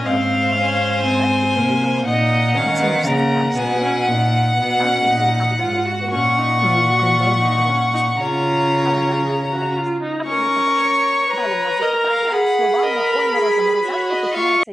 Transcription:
0.05 G#2 C4 C5 F5
0.57 C#4
1.05 G#2 C4 G#5
1.56 C3 A#3
2.06 A#2 D#4 D#5 F#5
2.56 D#3 C#4 F5
2.81 B3
3.05 C#3 A#3 F#5 A#5
3.56 B2 B3 G#5
3.81 C#4
4.06 A#2 D#4 F#5
4.57 B2 B3
4.83 C#4
5.09 A#2 D#4
5.60 G#2 F4
5.86 F#4
6.12 A#2 C#4 F#5 C#6
6.38 D#4
6.64 F4
6.90 F#4
7.15 F4
7.41 D#4
7.68 C#4
7.94 D#4
8.20 C#3 F4 C#5 A#5
9.25 G#4
9.51 F#4
9.77 F4
10.02 D#4
10.27 C#4 A#4 C#6
10.78 C#5
11.30 B4 C#5 A#5
11.81 A#4 D#5
12.06 F5
12.32 G#4 F#5 B5
12.83 A#4 D#5
13.08 B4
13.33 G#4 A#4
13.59 B4
13.84 F#4 C#5
14.10 D#5
14.34 F4 F5 C#6
14.60 D#5

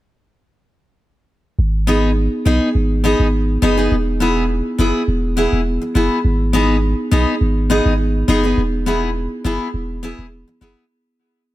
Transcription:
1.59 G#1
1.87 B3 D#4 G#4
2.45 B1 B3 D#4 G#4
2.75 G#1
3.04 B3 D#4 G#4
3.20 G#1
3.62 F#1 B3 D#4 G#4
3.77 B3 D#4 G#4
3.92 E1
4.20 B3 E4 G#4
4.78 F#1 B3 E4 G#4
5.08 E1
5.36 B3 E4 G#4
5.53 E1
5.81 muted steel-string acoustic guitar stroke
5.95 F#1 B3 E4 G#4
6.25 G#1
6.53 B3 D#4 G#4
7.11 B1 B3 D#4 G#4
7.41 G#1
7.70 B3 D#4 G#4
7.86 G#1
8.28 F#1 B3 D#4 G#4
8.43 B3 D#4 G#4
8.58 E1
8.86 B3 E4 G#4
9.44 F#1 B3 E4 G#4
9.74 E1
10.03 B3 E4 G#4
10.19 E1
10.48 muted steel-string acoustic guitar stroke
10.61 F#1 B3 E4 G#4

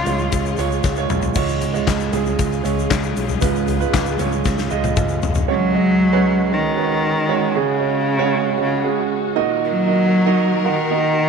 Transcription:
Already playing: G#2 C#3 G#3 F4 G#4 C#5
0.06 C#2 G#3 F4 C#5, closed hi-hat, floor tom, shaker
0.19 shaker
0.32 C#2, kick, closed hi-hat, shaker
0.46 shaker
0.57 C#2 G#3 F4 C#5, closed hi-hat, shaker
0.72 shaker
0.84 C#2, kick, snare, shaker
0.96 G#3 F4 C#5, shaker
1.10 B1, mid tom, shaker
1.22 floor tom, shaker
1.34 C#2 G#2 C#3 G#3 C#4 F4 G#4 C#5, kick, crash, shaker
1.48 shaker
1.61 closed hi-hat, floor tom, shaker
1.74 G#3 F4 C#5, shaker
1.87 C#2, kick, snare, clap, closed hi-hat, shaker
2.00 shaker
2.13 C#2 G#3 F4 G#4, closed hi-hat, floor tom, shaker
2.26 shaker
2.39 C#2, kick, closed hi-hat, shaker
2.53 shaker
2.63 C#2 G#3 F4 C#5, closed hi-hat, shaker
2.79 shaker
2.91 C#2, kick, snare, clap, closed hi-hat, shaker
3.03 shaker
3.16 B1, closed hi-hat, shaker
3.29 floor tom, shaker
3.41 C#2 G#2 G#3 F4 B4, kick, closed hi-hat, shaker
3.56 shaker
3.67 closed hi-hat, floor tom, shaker
3.80 G#3 F4 B4, shaker
3.94 C#2, kick, snare, clap, closed hi-hat, shaker
4.06 shaker
4.19 C#2 G#3 F4 C#5, closed hi-hat, floor tom, shaker
4.32 shaker
4.45 C#2, kick, snare, shaker
4.58 snare, shaker
4.70 C#2 G#3 F4 D#5, shaker
4.84 high tom, shaker
4.97 C#2, kick, mid tom, shaker
5.09 shaker
5.22 F1, floor tom, shaker
5.35 floor tom, shaker
5.48 C#3 F#3 G#3 C#4 F#4 C#5
5.74 G#3 C#4 F#4 D#5
6.13 G#3 C#4 F#4 B4
6.51 D#3 G#3 C#4 F#4 C#5
6.77 G#3 C#4 F#4 B4
7.29 G#3 C#4 F#4 C#5
7.55 C#3 G#3 C#4 F#4 G#4
7.80 G#3 C#4 F#4 C#5
8.18 G#3 C#4 F#4 C#5
8.58 C#3 G#3 C#4 F#4 C#5
8.84 G#3 C#4 F#4 G#4
9.36 A#2 D#3 A#3 D#4 F#4 A#4 D#5
9.65 F#3
9.87 A#3 D#4 F#4 D#5
10.26 A#3 D#4 F#4 D#5
10.65 D#3 A#3 D#4 F#4 F#5
10.90 A#3 D#4 F#4 D#5

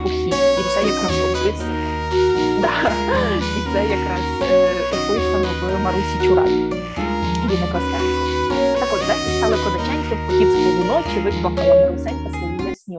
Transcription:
Already playing: D#2 D#3 A#3 C#4 F#4
0.06 short guiro
0.31 B1 A#3 C#4 F#4 C#5, short guiro
0.56 B4, muted nylon-string guitar stroke, long guiro
0.81 D#3 C#4 F#4 D#5
1.08 D#2 B2 D#3 C#4 F#4 C#5, short guiro
1.34 B4 D#5, short guiro
1.58 D#3 A#3 D#4 F#4 A#4, long guiro
2.11 F#4, short guiro
2.35 A#1 A#3 D#4 F#4, short guiro
2.62 D5, muted nylon-string guitar stroke, long guiro
2.87 D2 G#3 D4 F4 G#4 A#4
3.12 D#2 F3 G#3 D4 F4 D5, short guiro
3.39 B4, short guiro
3.64 D#3 A#3 C#4 F#4 A#4, long guiro
3.90 F#4
4.16 short guiro
4.40 B1 A#3 C#4 F#4 C#5, short guiro
4.66 B4, muted nylon-string guitar stroke, long guiro
4.91 D#3 C#4 F#4 D#5
5.17 D#2 B2 D#3 C#4 F#4 C#5, short guiro
5.43 B4 D#5, short guiro
5.68 D#3 A#3 D#4 F#4 A#4, long guiro
6.20 F#4, short guiro
6.45 A#1 A#3 D#4 F#4, short guiro
6.71 D5, muted nylon-string guitar stroke, long guiro
6.96 D2 G#3 D4 F4 G#4 A#4
7.22 D#2 F3 G#3 D4 F4, short guiro
7.48 D5, short guiro
7.73 D#3 C#4 F#4 B4, long guiro
7.99 F#4
8.25 short guiro
8.49 B1 A#3 C#4 F#4 A#4, short guiro
8.75 B4 C#5, muted nylon-string guitar stroke, long guiro
9.01 D#3 C#4 F#4 D#5
9.26 D#2 B2 D#3 C#4 F#4, short guiro
9.52 B4 D#5, short guiro
9.77 D#3 A#3 D#4 F#4 A#4, long guiro
10.04 A#4
10.29 F#4, short guiro
10.54 A#1 A#3 D#4 F#4, short guiro
10.80 D5, muted nylon-string guitar stroke, long guiro
11.05 D2 G#3 D4 F4 G#4
11.30 D#2 F3 G#3 D4 F4, short guiro
11.57 C#4, short guiro
11.82 D#3 A#3 C#4 F#4
12.08 A#4
12.33 G#4
12.59 B1 A#3 C#4 F4 F#4

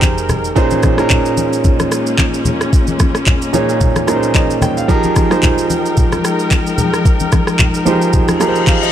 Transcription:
Already playing: F1 F3 G#3 D#4 G4 G#4 A#4 C5 G5
0.02 kick, clap, high conga, shaker
0.18 shaker
0.29 cross-stick, high conga, low conga, shaker
0.44 shaker
0.56 A#2 G#3 A#3 C#4 D#4 G#4 C5, kick, shaker
0.70 high conga, shaker
0.83 kick, cross-stick, high conga, shaker
0.97 A#2 C#4 D#4 G#4 A#4, cross-stick, shaker
1.10 kick, clap, low conga, shaker
1.25 shaker
1.37 high conga, shaker
1.53 shaker
1.64 kick, low conga, shaker
1.79 cross-stick, high conga, shaker
1.92 cross-stick, shaker
2.07 shaker
2.18 kick, clap, high conga, shaker
2.34 shaker
2.45 high conga, low conga, shaker
2.61 cross-stick, shaker
2.73 kick, shaker
2.87 high conga, shaker
2.99 kick, cross-stick, high conga, shaker
3.15 cross-stick, shaker
3.26 kick, clap, low conga, shaker
3.42 shaker
3.53 A#2 C#4 D#4 G#4 C#5, high conga, shaker
3.69 shaker
3.81 kick, low conga, shaker
3.96 cross-stick, high conga, shaker
4.07 A#2 C#4 D#4 G#4 A#4, cross-stick, shaker
4.16 C5
4.23 shaker
4.35 D#5, kick, clap, high conga, shaker
4.50 shaker
4.62 G5, cross-stick, high conga, low conga, shaker
4.77 F5, shaker
4.88 F3 G#3 D#4 G4 G#4 A#4 G5, kick, shaker
5.03 high conga, shaker
5.16 kick, cross-stick, high conga, shaker
5.30 F3 D#4 G4 G#4 C5, cross-stick, shaker
5.43 kick, clap, low conga, shaker
5.58 shaker
5.70 high conga, shaker
5.86 shaker
5.97 kick, low conga, shaker
6.12 cross-stick, high conga, shaker
6.24 cross-stick, shaker
6.39 shaker
6.51 kick, clap, high conga, shaker
6.67 shaker
6.78 high conga, low conga, shaker
6.94 cross-stick, shaker
7.05 kick, shaker
7.20 high conga, shaker
7.32 kick, cross-stick, high conga, shaker
7.47 cross-stick, shaker
7.59 kick, clap, low conga, shaker
7.74 shaker
7.85 F3 D#4 G4 G#4 C5, high conga, shaker
8.02 shaker
8.13 kick, reverse cymbal, low conga, shaker
8.28 cross-stick, high conga, shaker
8.40 F3 D#4 G4 G#4 A#4, cross-stick, shaker
8.48 C5
8.55 shaker
8.67 F5, kick, clap, high conga, shaker
8.83 D#5, shaker

